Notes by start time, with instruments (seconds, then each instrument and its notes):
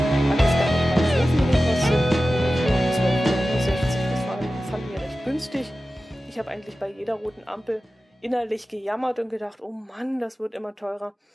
Already playing: clean electric guitar C#3 E3 G#3 D#4 E4, string machine G#4 C#5 C#6 D#6
0.10 picked electric bass C#2, distorted electric guitar C#3 G#3 C#4
0.37 picked electric bass E1, clean electric guitar E2 B2 G#3 B3 G#4, distorted electric guitar E2 B2 E3, lead electric guitar E5, kick, open hi-hat
0.68 picked electric bass E1, lead electric guitar D#5
0.95 picked electric bass E1, snare, open hi-hat
1.39 kick
1.52 picked electric bass E1, lead electric guitar D#5, kick, open hi-hat
1.82 picked electric bass C#2, clean electric guitar E2 B2 D#3 G#3 B3 G#4, lead electric guitar B4
2.10 picked electric bass E1, clean electric guitar E2 B2 G#3 B3 G#4, snare, open hi-hat
2.39 picked electric bass E1, distorted electric guitar E2 B2 E3
2.55 snare
2.66 picked electric bass B1, distorted electric guitar B2 F#3, clean electric guitar B2 E3 A3, lead electric guitar C#5, kick, open hi-hat
2.70 distorted electric guitar B3, clean electric guitar B3 F#4
2.97 picked electric bass B1
3.25 picked electric bass B1, snare, open hi-hat
3.54 picked electric bass B1
3.68 kick
3.82 picked electric bass B1, kick, open hi-hat
4.11 clean electric guitar B2 E3 A3 B3 F#4
4.38 picked electric bass B1, clean electric guitar B2 E3 A3 B3 F#4, snare, open hi-hat
4.67 picked electric bass C2, distorted electric guitar B2 F#3 B3
4.95 picked electric bass C#2, distorted electric guitar C#3 G#3 C#4, clean electric guitar C#3 E3 G#3 D#4 E4, kick, open hi-hat
4.99 lead electric guitar E5
5.26 picked electric bass C#2, lead electric guitar D#5
5.54 picked electric bass C#2, snare, open hi-hat
5.97 kick
6.10 picked electric bass C#2, lead electric guitar C#5, kick, open hi-hat
6.40 picked electric bass B1, clean electric guitar C#3 E3 G#3 D#4 E4
6.68 picked electric bass C#2, clean electric guitar C#3 E3 G#3 D#4 E4, snare, open hi-hat
6.95 picked electric bass A1, distorted electric guitar C#3 G#3 C#4
7.23 picked electric bass B1, clean electric guitar B2 F#3 A3 D#4 F#4, distorted electric guitar B2 F#3, lead electric guitar D#5, kick, open hi-hat
7.28 distorted electric guitar B3
7.55 picked electric bass B1
7.69 snare
7.83 picked electric bass B1, snare, open hi-hat
8.11 picked electric bass B1
8.26 kick
8.40 picked electric bass B1, kick, open hi-hat
8.67 clean electric guitar B2 F#3 A3 D#4 F#4
8.96 picked electric bass B1, clean electric guitar B2 F#3 A3 D#4 F#4, snare, open hi-hat
9.25 picked electric bass B1, distorted electric guitar B2 F#3 B3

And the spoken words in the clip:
hat es gar nicht mal so viel gekostet, nämlich nur 12,60 Euro. Das fanden wir recht günstig. Ich habe eigentlich bei jeder roten Ampel innerlich gejammert und gedacht, oh Mann, das wird immer teurer.